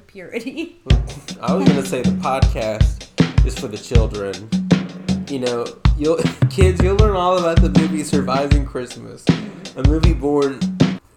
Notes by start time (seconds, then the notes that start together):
0.90 kick, closed hi-hat, low conga
1.10 closed hi-hat
1.28 closed hi-hat, muted conga
1.48 closed hi-hat, high conga
1.66 snare, closed hi-hat, muted conga, high conga
1.85 closed hi-hat
2.04 closed hi-hat, muted conga, high conga, low conga
2.23 closed hi-hat
2.42 kick, closed hi-hat, muted conga
2.61 closed hi-hat
2.81 kick, closed hi-hat, muted conga
3.01 closed hi-hat
3.18 snare, closed hi-hat, muted conga
3.38 kick, closed hi-hat
3.57 closed hi-hat, muted conga
3.76 closed hi-hat
3.95 kick, closed hi-hat, muted conga, low conga
4.14 closed hi-hat
4.34 closed hi-hat
4.52 closed hi-hat, high conga
4.71 snare, closed hi-hat, high conga
4.89 closed hi-hat
5.09 closed hi-hat, high conga, low conga
5.27 closed hi-hat
5.46 closed hi-hat
5.66 closed hi-hat
5.85 kick, closed hi-hat, muted conga
6.05 closed hi-hat
6.24 snare
6.42 high tom
6.61 mid tom, muted conga
6.80 floor tom
6.99 kick, closed hi-hat, low conga
7.37 closed hi-hat, muted conga
7.56 kick, closed hi-hat, high conga
7.75 snare, closed hi-hat, muted conga, high conga
8.13 closed hi-hat, high conga, low conga
8.34 snare
8.51 kick, closed hi-hat, muted conga
8.90 closed hi-hat
9.27 snare, closed hi-hat, muted conga
9.65 closed hi-hat
9.85 kick, closed hi-hat
10.03 kick, closed hi-hat, muted conga, low conga
10.42 closed hi-hat
10.61 closed hi-hat, high conga
10.80 snare, closed hi-hat, high conga